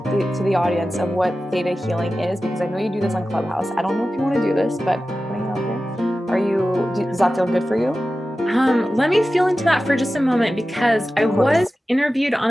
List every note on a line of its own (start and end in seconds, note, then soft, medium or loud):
0.05 0.61 C3 medium
0.05 0.15 G3 medium
0.05 0.15 C4 medium
0.05 0.15 D#4 medium
0.20 0.59 G3 medium
0.20 0.60 C4 medium
0.20 0.60 D#4 medium
0.63 1.20 G2 medium
0.63 0.89 G3 medium
0.63 0.89 C4 medium
0.63 0.89 D#4 medium
0.93 1.12 G3 medium
0.93 1.13 C4 medium
0.93 1.13 D#4 medium
1.23 1.80 D3 medium
1.23 1.48 A3 soft
1.23 1.49 C4 soft
1.23 1.49 F#4 soft
1.52 1.80 A3 medium
1.52 1.81 C4 soft
1.52 1.81 F#4 medium
1.82 2.39 A2 medium
1.98 2.08 A3 medium
1.98 2.08 C4 medium
1.98 2.08 F#4 medium
2.11 2.29 A3 medium
2.11 2.29 C4 medium
2.11 2.30 F#4 medium
2.42 2.98 D3 medium
2.42 2.97 A3 medium
2.42 2.97 C4 medium
2.42 2.97 F#4 medium
3.00 3.58 A2 medium
3.00 3.19 A3 medium
3.00 3.19 C4 medium
3.00 3.19 F#4 medium
3.30 3.50 A3 medium
3.30 3.50 C4 medium
3.30 3.50 F#4 medium
3.60 4.17 G3 medium
3.60 3.78 D4 soft
3.60 3.79 F4 soft
3.60 3.79 A#4 medium
3.88 4.17 D4 medium
3.88 4.18 F4 medium
3.88 4.18 A#4 medium
4.18 4.76 D3 medium
4.34 4.75 D4 medium
4.34 4.75 F4 medium
4.34 4.75 A#4 medium
4.79 5.36 C3 medium
4.79 4.97 D#3 medium
4.79 4.97 G3 medium
4.79 4.97 C4 medium
4.79 4.98 G4 medium
5.08 5.49 D#3 medium
5.08 5.49 G3 medium
5.08 5.49 C4 medium
5.08 5.50 G4 medium
5.39 5.96 C3 medium
5.55 5.95 D#3 medium
5.55 5.95 G3 medium
5.55 5.95 C4 medium
5.55 5.95 G4 medium
5.98 6.55 F3 medium
5.98 6.16 A#3 medium
5.98 6.16 C4 soft
5.98 6.17 F4 medium
6.27 6.56 A#3 medium
6.27 6.56 C4 medium
6.27 6.57 F4 medium
6.59 7.15 C3 medium
6.74 7.14 A#3 medium
6.74 7.14 C4 medium
6.74 7.14 F4 medium
7.18 7.75 D#3 medium
7.18 7.43 A#3 medium
7.18 7.43 C4 medium
7.18 7.44 G4 medium
7.47 7.75 A#3 medium
7.47 7.76 C4 medium
7.47 7.76 G4 medium
7.78 8.34 D#3 medium
7.94 8.33 A#3 medium
7.94 8.34 C4 medium
7.94 8.34 G4 medium
8.38 8.94 G3 medium
8.38 8.55 D4 soft
8.38 8.55 F4 medium
8.38 8.55 A#4 medium
8.66 8.95 D4 medium
8.66 8.95 F4 medium
8.66 8.95 A#4 medium
8.97 9.54 D3 medium
9.13 9.52 D4 medium
9.13 9.53 F4 medium
9.13 9.53 A#4 medium
9.57 10.13 A2 medium
9.57 9.82 G3 medium
9.57 9.82 C#4 medium
9.57 9.82 E4 medium
9.85 10.14 G3 soft
9.85 10.14 C#4 medium
9.85 10.14 E4 medium
10.16 10.72 E3 medium
10.31 10.71 G3 medium
10.31 10.71 C#4 medium
10.31 10.71 E4 medium
10.76 11.32 D3 medium
10.76 11.04 F#3 soft
10.76 11.04 A3 soft
10.76 11.04 D4 medium
11.18 11.44 F#3 medium
11.18 11.44 A3 medium
11.18 11.44 D4 medium
11.35 11.65 A2 medium
11.50 11.65 F#3 medium
11.50 11.65 A3 medium
11.50 11.65 D4 medium